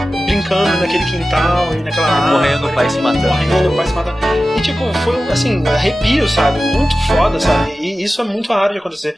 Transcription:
Already playing: upright bass F#1, steel-string acoustic guitar F#2
0.13 fiddle G5
0.29 upright bass E2, steel-string acoustic guitar E2, fiddle G#5
0.48 fiddle F#5
0.64 steel-string acoustic guitar E3 G#3 B3 E4, mandolin B3 E4 B4 G#5, five-string banjo B3 E4, fiddle G#5
0.84 steel-string acoustic guitar B3 E4, fiddle A5
1.00 upright bass B1, steel-string acoustic guitar B2, fiddle G#5
1.20 fiddle F#5
1.36 steel-string acoustic guitar E3 G#3 B3 E4, mandolin B3 E4 B4 G#5, five-string banjo B3 E4, fiddle E5
1.55 steel-string acoustic guitar B3 E4, fiddle D5
1.71 upright bass A1, steel-string acoustic guitar A2
1.91 fiddle G#5
2.07 steel-string acoustic guitar E3 A3 C#4 E4, mandolin A3 E4 C#5 A5, five-string banjo A3 C#4 E4, fiddle F#5
2.25 steel-string acoustic guitar C#4 E4, fiddle D#5
2.42 upright bass E1, steel-string acoustic guitar E2, fiddle E5
2.63 fiddle A4
2.77 steel-string acoustic guitar E3 A3 C#4 E4, mandolin A3 E4 C#5 A5, five-string banjo A3 C#4 E4, fiddle C#5
2.97 steel-string acoustic guitar C#4 E4, fiddle E5
3.14 upright bass D2, steel-string acoustic guitar D3, fiddle F#5
3.33 fiddle D5
3.50 steel-string acoustic guitar D3 A3 D4 F#4, mandolin A3 F#4 D5 F#5, five-string banjo A3 D4 F#4, fiddle C#5
3.69 steel-string acoustic guitar D4 F#4, fiddle B4
3.86 upright bass A1, steel-string acoustic guitar A2, fiddle A4
4.05 fiddle D4
4.21 steel-string acoustic guitar D3 A3 D4 F#4, mandolin A3 F#4 D5 F#5, five-string banjo A3 D4 F#4, fiddle F#4
4.41 fiddle A4
4.57 upright bass E2, steel-string acoustic guitar E2, fiddle G#4
4.77 fiddle E4
4.93 steel-string acoustic guitar E3 G#3 B3 E4, mandolin B3 E4 B4 G#5, five-string banjo B3 E4, fiddle D4
5.12 steel-string acoustic guitar B3 E4, fiddle G#4
5.30 upright bass B1, steel-string acoustic guitar F#2
5.65 steel-string acoustic guitar G#2, mandolin B3 E4 B4 G#5, five-string banjo B3 E4, fiddle F#5
5.85 fiddle D#5
6.01 upright bass A1, steel-string acoustic guitar A2, fiddle E5
6.20 fiddle D5
6.37 steel-string acoustic guitar E3 A3 C#4 E4, mandolin A3 E4 C#5 A5, five-string banjo A3 C#4 E4, fiddle F#5
6.56 steel-string acoustic guitar C#4 E4, fiddle G#5
6.73 upright bass E1, steel-string acoustic guitar E2, fiddle A5
7.08 steel-string acoustic guitar E3 A3 C#4 E4, mandolin A3 E4 C#5 A5, five-string banjo A3 C#4 E4
7.44 upright bass A1, steel-string acoustic guitar A2 E3 A3 C#4 E4, mandolin A3 E4 C#5 A5, five-string banjo A3 C#4, fiddle A5
7.50 five-string banjo E4 A4

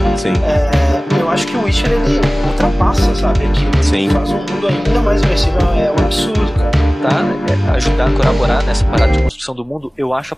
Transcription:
Already playing: felt piano D3 G3 F4, synth bell D4 A#4 D5 G5
0.00 felt piano A#3 F4, synth bell G4
0.18 ride
0.35 kick, ride
0.56 kick
0.73 sub bass D2, snare, ride
1.06 felt piano D3 G3, ride
1.11 felt piano A#3, synth bell D4, snare
1.15 felt piano F4
1.31 synth bell D4
1.47 ride
1.68 kick
1.85 sub bass D1, synth bell A#4, snare, ride
2.06 synth bell G4, snare
2.23 synth bell D5, snare, open hi-hat
2.43 synth bell G5, snare
2.59 sub bass F1, felt piano D3 G3 A#3, ride
2.63 felt piano F4
2.81 kick
2.94 felt piano D3 G3, synth bell G4, kick, ride
2.98 sub bass G1, felt piano A#3
3.02 felt piano F4
3.18 ride
3.35 kick, ride
3.57 snare
3.73 sub bass D2, snare, ride
3.93 ride
4.07 felt piano D3 G3, synth bell D4, kick, ride
4.12 felt piano A#3 F4
4.31 synth bell D4
4.48 ride
4.69 snare
4.85 sub bass G1, synth bell A#4, snare, ride
5.06 synth bell G4
5.23 synth bell D5, snare, ride
5.43 synth bell G5, kick
5.59 sub bass F1, felt piano D3 G3 A#3, kick, ride
5.63 felt piano F4
5.94 felt piano D3 G3, kick, ride
5.98 felt piano A#3, synth bell G4
6.02 felt piano F4
6.18 ride
6.35 kick, ride
6.56 kick
6.73 sub bass D2, snare, ride
7.06 felt piano D3 G3, ride
7.11 felt piano A#3, synth bell D4, snare
7.15 felt piano F4
7.31 synth bell D4
7.48 sub bass G2, ride
7.68 kick
7.85 sub bass G1, synth bell A#4, snare, ride
8.06 synth bell G4, snare
8.21 felt piano D3 G3 A#3, synth bell D5, snare, open hi-hat
8.25 felt piano A#4
8.43 synth bell G5, snare
8.60 ride
8.81 kick
8.94 felt piano D#3 A#3, ambient pad D#3 C4 A#4, kick, ride
8.98 sub bass C2, felt piano C4, synth bell G4, vibraphone C5
9.02 felt piano G4
9.18 ride

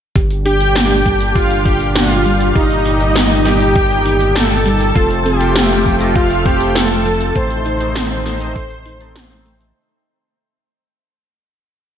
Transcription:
0.16 analog synth bass G1, analog synth pad A#2 D3 G3 D4 G4, synth arpeggio sound G4, kick, closed hi-hat
0.31 closed hi-hat
0.45 synth arpeggio sound D4, supersaw synth G4, string machine G5, closed hi-hat
0.61 closed hi-hat
0.76 synth arpeggio sound A#3, snare, closed hi-hat
0.91 closed hi-hat
1.06 synth arpeggio sound G3, kick, closed hi-hat
1.21 closed hi-hat
1.35 supersaw synth F4, synth arpeggio sound G4, string machine F5, kick, closed hi-hat
1.51 closed hi-hat
1.65 synth arpeggio sound D4, supersaw synth G4, string machine G5, kick, closed hi-hat
1.81 closed hi-hat
1.95 synth arpeggio sound A#3, supersaw synth F4, string machine F5, snare, closed hi-hat
2.10 closed hi-hat
2.26 synth arpeggio sound G3, closed hi-hat
2.41 closed hi-hat
2.55 analog synth bass G1, analog synth pad D#3 D#4, supersaw synth D#4, synth arpeggio sound G4, string machine D#5, kick, closed hi-hat
2.71 closed hi-hat
2.85 synth arpeggio sound D#4, closed hi-hat
3.01 closed hi-hat
3.16 synth arpeggio sound A#3, snare, closed hi-hat
3.31 closed hi-hat
3.45 synth arpeggio sound G3, supersaw synth G4, string machine G5, snare, closed hi-hat
3.60 closed hi-hat
3.75 synth arpeggio sound G4, kick, closed hi-hat
3.90 closed hi-hat
4.06 synth arpeggio sound D#4, closed hi-hat
4.21 closed hi-hat
4.35 synth arpeggio sound A#3, supersaw synth A4, string machine A5, snare, closed hi-hat
4.51 closed hi-hat
4.65 synth arpeggio sound G3, supersaw synth A4, string machine A5, closed hi-hat
4.81 closed hi-hat
4.96 analog synth bass F1, analog synth pad C3 F3 A3 F4 A4, analog polysynth A3 C4 F4 A4 C5, synth arpeggio sound F4, kick, closed hi-hat
5.11 closed hi-hat
5.25 synth arpeggio sound C4, supersaw synth G4, string machine G5, closed hi-hat
5.40 analog polysynth A3 C4 F4 A4 C5, closed hi-hat
5.56 synth arpeggio sound A3, snare, closed hi-hat
5.71 closed hi-hat
5.86 synth arpeggio sound F3, kick, closed hi-hat
6.01 analog polysynth A3 C4 F4 A4 D#5, closed hi-hat
6.15 supersaw synth F4, synth arpeggio sound F4, string machine F5, kick, closed hi-hat
6.31 closed hi-hat
6.45 analog polysynth A3 C4 F4 A4 C5, synth arpeggio sound C4, supersaw synth G4, string machine G5, kick, closed hi-hat
6.61 closed hi-hat
6.75 synth arpeggio sound A3, supersaw synth A4, string machine A5, snare, closed hi-hat
6.91 analog polysynth A3 C4 F4 A4 C5, closed hi-hat
7.06 synth arpeggio sound F3, closed hi-hat
7.21 closed hi-hat
7.35 analog synth bass A1, analog synth pad D#3 D#4, analog polysynth A3 C4 D#4 A4 C5, synth arpeggio sound A4, supersaw synth C5, string machine C6, kick, closed hi-hat
7.51 closed hi-hat
7.66 synth arpeggio sound D#4, closed hi-hat
7.81 analog polysynth A3 C4 D#4 A4 C5, closed hi-hat
7.96 synth arpeggio sound C4, snare, closed hi-hat
8.11 closed hi-hat
8.25 synth arpeggio sound A3, supersaw synth C5, string machine C6, snare, closed hi-hat
8.41 analog polysynth A3 C4 D#4 A4 D#5, closed hi-hat
8.56 synth arpeggio sound A4, kick, closed hi-hat
8.71 closed hi-hat
8.86 synth arpeggio sound D#4, closed hi-hat
9.01 analog polysynth A3 C4 D#4 A4 C5, closed hi-hat
9.16 synth arpeggio sound C4, snare, closed hi-hat
9.31 analog polysynth A3 C4 D#4 A4 C5, closed hi-hat
9.46 synth arpeggio sound A3, closed hi-hat
9.61 closed hi-hat

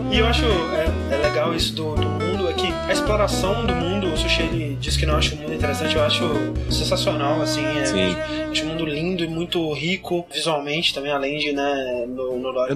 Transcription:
Already playing: upright bass B1, grand piano A3 C4 D4 E4 F#4
0.00 trombone C4, tenor saxophone C4
0.13 upright bass C#2, trombone B3, tenor saxophone B3, kick, snare, ride
0.35 trombone D#4, tenor saxophone D#4, kick
0.49 upright bass D#2, grand piano G#3 B3 C#4 D#4 E4, trombone F#4, tenor saxophone F#4, kick, hi-hat pedal, ride
0.73 trombone E4, tenor saxophone E4, snare
0.86 upright bass E2, grand piano G#3 B3 C#4 D#4 F#4, trombone D#4, tenor saxophone D#4, kick, hi-hat pedal, ride
0.98 snare
1.10 trombone E4, tenor saxophone E4, snare
1.23 upright bass B2, trombone F#4, tenor saxophone F#4, kick, ride
1.45 grand piano G3 A3 B3 D#4 F#4
1.59 upright bass A2, kick, ride
1.95 upright bass G2, grand piano G3 A3 B3 D#4 A4, trombone F#4, tenor saxophone F#4, kick, hi-hat pedal, ride
2.19 trombone A4, tenor saxophone A4
2.32 upright bass E2, trombone G4, tenor saxophone G4, kick, ride
2.54 trombone F#4, tenor saxophone F#4, snare
2.68 upright bass D2, trombone E4, tenor saxophone E4, kick, hi-hat pedal, ride
2.91 grand piano E3 G3 B3 D4 F#4, trombone D4, tenor saxophone D4, muted upright bass stroke, ride
3.06 upright bass B1, trombone C#4, tenor saxophone C#4, kick, hi-hat pedal, ride
3.30 grand piano E3 G#3 A#3 C#4 D#4, trombone B3, tenor saxophone B3
3.43 upright bass F#1, trombone A#3, tenor saxophone A#3, kick, ride
3.65 trombone B3, tenor saxophone B3, kick
3.79 upright bass G#1, trombone C#4, tenor saxophone C#4, kick, ride
4.02 grand piano E3 G#3 A#3 C#4 F#4, trombone D#4, tenor saxophone D#4
4.15 upright bass A#1, trombone E4, tenor saxophone E4, kick, hi-hat pedal, ride
4.37 grand piano D#3 A#3 B3 C#4 G#4, snare, ride
4.51 upright bass B1, kick, ride
4.88 upright bass C#2, kick, hi-hat pedal, ride
5.10 grand piano D#3 A#3 B3 C#4 F#4, ride
5.24 upright bass D#2, kick, hi-hat pedal, ride
5.46 grand piano D#3 A#3 B3 C#4 F#4, ride
5.60 upright bass F#2, trombone B3, tenor saxophone B3
5.73 snare
5.82 trombone D#4, tenor saxophone D#4, snare
5.96 upright bass G#2, trombone D4, tenor saxophone D4, snare, hi-hat pedal
6.08 snare
6.19 grand piano D#3 A#3 C#4 D#4 F#4, snare
6.32 upright bass A#2, tenor saxophone D#4, trombone D#4, snare
6.55 kick, crash
6.68 upright bass B1, grand piano B2 F#3 A#3 C#4 D#4, trombone D#4, tenor saxophone D#4, kick, crash
6.92 cymbal swell
7.07 grand piano F#4
7.14 grand piano A#4
7.23 grand piano C#5
7.31 grand piano F#5
7.41 grand piano A#5
7.52 grand piano C#6
7.64 grand piano F#6

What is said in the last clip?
E eu acho é, é, legal isso do, do mundo, é que a exploração do mundo, o Sushi ele diz que não acha o mundo interessante, eu acho sensacional, assim. É, Sim. Acho, o mundo lindo e muito rico visualmente também, além de, né, no, no Eu